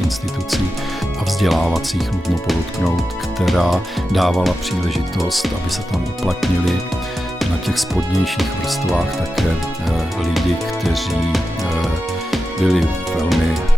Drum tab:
HH |xxxxxxxxxxxxxxxx|xxxxxxxxxxxxxxxx|xxxxxxxxxxxxxxxx|xxxxxxxxxxxxxxxx|
SD |----o-------o---|----o-------o---|----o-------o---|----o-o-----o---|
BD |o---o---o---o---|o---o---o-o-o---|o---o---o---o---|o---o---o-o-o---|

HH |xxxxxxxxxxxxxxxx|xxxxxxxxxxxxxxxx|xxxxxxxxxxxxxxxx|
SD |----o-------o---|----o-------o---|----o-------o---|
BD |o---o---o---o---|o---o---o-o-o---|o---o---o---o---|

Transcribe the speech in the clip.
institucí a vzdělávacích, nutno podotknout, která dávala příležitost, aby se tam uplatnili na těch spodnějších vrstvách také eh, lidi, kteří eh, byli velmi